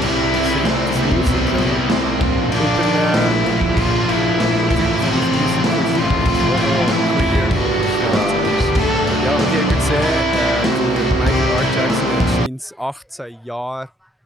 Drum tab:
CC |x-x-x-x-x-x-x-x-|x-x-x-x-x-x-x-x-|x-x-x-x-x-x-x-x-|x-x-x-x-x-x-x-x-|
SD |----o-------o---|----o-------oo--|----o-------o---|----o-------oo--|
BD |-------oo-----o-|-------oo-----o-|-------oo-----oo|o------oo-----o-|

CC |x-x-x-x-x-x-x-x-|
SD |----o-------oo--|
BD |-------oo-----o-|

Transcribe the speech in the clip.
schreibt das Musical über einen Typ, der ein Musical schreibt. Wo auch queer und schwarz Genau. ist. Genau. Ja, und ich habe gesehen, äh, der Michael R. Jackson hat scheint 18 Jahre